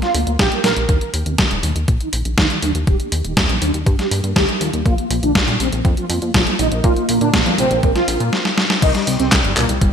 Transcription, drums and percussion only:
0.02 snare, closed hi-hat
0.15 open hi-hat
0.27 closed hi-hat
0.39 kick, snare, closed hi-hat
0.52 closed hi-hat
0.64 snare, open hi-hat
0.77 closed hi-hat
0.89 kick, closed hi-hat
1.01 closed hi-hat
1.14 open hi-hat
1.26 closed hi-hat
1.38 kick, snare, closed hi-hat
1.51 closed hi-hat
1.63 open hi-hat
1.76 closed hi-hat
1.88 kick, closed hi-hat
2.00 closed hi-hat
2.13 open hi-hat
2.25 closed hi-hat
2.38 kick, snare, closed hi-hat
2.50 closed hi-hat
2.62 open hi-hat
2.75 closed hi-hat
2.87 kick, closed hi-hat
3.00 closed hi-hat
3.12 open hi-hat
3.25 closed hi-hat
3.37 kick, snare, closed hi-hat
3.49 closed hi-hat
3.62 open hi-hat
3.74 closed hi-hat
3.86 kick, closed hi-hat
3.99 snare, closed hi-hat
4.11 open hi-hat
4.24 closed hi-hat
4.36 kick, snare, closed hi-hat
4.49 closed hi-hat
4.61 open hi-hat
4.73 closed hi-hat
4.86 kick, closed hi-hat
4.98 closed hi-hat
5.11 open hi-hat
5.23 closed hi-hat
5.35 kick, snare, closed hi-hat
5.48 closed hi-hat
5.60 open hi-hat
5.72 closed hi-hat
5.85 kick, closed hi-hat
5.97 closed hi-hat
6.10 open hi-hat
6.22 closed hi-hat
6.34 kick, snare, closed hi-hat
6.47 closed hi-hat
6.59 open hi-hat
6.72 closed hi-hat
6.84 kick, closed hi-hat
6.96 closed hi-hat
7.09 open hi-hat
7.21 closed hi-hat
7.34 kick, snare, closed hi-hat
7.46 closed hi-hat
7.58 open hi-hat
7.71 closed hi-hat
7.83 kick, closed hi-hat
7.96 snare, closed hi-hat
8.08 open hi-hat
8.20 closed hi-hat
8.33 snare
8.45 snare
8.58 snare
8.70 snare
8.82 kick, closed hi-hat, crash
8.95 snare, closed hi-hat
9.07 open hi-hat
9.20 closed hi-hat
9.32 kick, snare, clap, closed hi-hat
9.44 closed hi-hat
9.57 clap, open hi-hat
9.69 closed hi-hat
9.81 kick, closed hi-hat

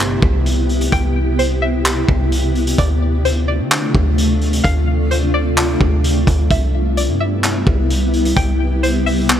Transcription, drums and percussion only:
0.00 clap
0.22 kick
0.46 closed hi-hat
0.69 closed hi-hat
0.81 closed hi-hat
0.92 kick, closed hi-hat
1.39 closed hi-hat
1.85 clap, closed hi-hat
2.09 kick
2.32 closed hi-hat
2.55 closed hi-hat
2.67 closed hi-hat
2.78 kick, closed hi-hat
3.25 closed hi-hat
3.72 clap, closed hi-hat
3.95 kick
4.18 closed hi-hat
4.41 closed hi-hat
4.53 closed hi-hat
4.64 kick, closed hi-hat
5.11 closed hi-hat
5.58 clap, closed hi-hat
5.81 kick
6.04 closed hi-hat
6.27 kick, closed hi-hat
6.51 kick, closed hi-hat
6.97 closed hi-hat
7.44 clap, closed hi-hat
7.67 kick
7.90 closed hi-hat
8.13 closed hi-hat
8.25 closed hi-hat
8.37 kick, closed hi-hat
8.83 closed hi-hat
9.06 open hi-hat
9.30 clap, closed hi-hat

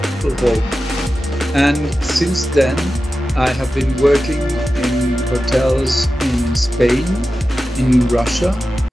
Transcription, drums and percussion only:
0.04 snare, closed hi-hat, open hi-hat
0.12 cross-stick
0.21 kick, closed hi-hat
0.30 closed hi-hat
0.38 snare, closed hi-hat
0.47 snare, closed hi-hat
0.55 kick, closed hi-hat
0.72 snare, closed hi-hat
0.81 snare
0.90 snare, closed hi-hat, open hi-hat
0.98 snare, closed hi-hat
1.07 kick, closed hi-hat
1.15 closed hi-hat
1.24 closed hi-hat
1.32 snare
1.41 snare, closed hi-hat
1.50 cross-stick
1.58 closed hi-hat
1.67 closed hi-hat
1.75 closed hi-hat
1.84 snare
1.92 kick, closed hi-hat
2.01 snare
2.09 snare, closed hi-hat
2.18 cross-stick
2.27 closed hi-hat, open hi-hat
2.44 closed hi-hat
2.52 cross-stick, closed hi-hat
2.61 closed hi-hat
2.69 closed hi-hat
2.78 snare, closed hi-hat, open hi-hat
2.87 cross-stick
2.95 kick, closed hi-hat
3.04 closed hi-hat
3.12 closed hi-hat
3.29 kick, closed hi-hat
3.47 snare, closed hi-hat
3.55 kick
3.64 closed hi-hat, open hi-hat
3.72 closed hi-hat
3.81 kick, closed hi-hat
3.90 closed hi-hat
3.98 closed hi-hat
4.07 snare
4.15 snare, closed hi-hat
4.24 cross-stick
4.32 closed hi-hat
4.41 closed hi-hat
4.49 closed hi-hat
4.58 snare
4.67 kick, closed hi-hat
4.75 snare
4.84 snare, closed hi-hat
4.92 cross-stick
5.01 closed hi-hat, open hi-hat
5.18 closed hi-hat
5.27 cross-stick, closed hi-hat
5.35 closed hi-hat
5.44 closed hi-hat
5.52 snare, closed hi-hat, open hi-hat
5.61 cross-stick
5.69 kick, closed hi-hat
5.78 closed hi-hat
5.87 closed hi-hat
6.04 kick, closed hi-hat
6.21 snare, closed hi-hat
6.25 snare, closed hi-hat
6.29 kick, snare, closed hi-hat
6.34 snare, closed hi-hat
6.38 closed hi-hat, open hi-hat
6.47 closed hi-hat
6.55 kick, closed hi-hat
6.64 closed hi-hat
6.72 closed hi-hat
6.81 snare
6.89 snare, closed hi-hat
6.98 cross-stick
7.07 closed hi-hat
7.15 closed hi-hat
7.24 closed hi-hat
7.32 snare
7.41 kick, closed hi-hat
7.50 snare
7.58 snare, closed hi-hat
7.67 cross-stick
7.75 closed hi-hat, open hi-hat
7.92 closed hi-hat
8.01 cross-stick, closed hi-hat
8.09 closed hi-hat
8.18 closed hi-hat
8.27 snare, closed hi-hat, open hi-hat
8.35 cross-stick
8.44 kick, closed hi-hat
8.52 closed hi-hat
8.61 closed hi-hat
8.78 kick, closed hi-hat

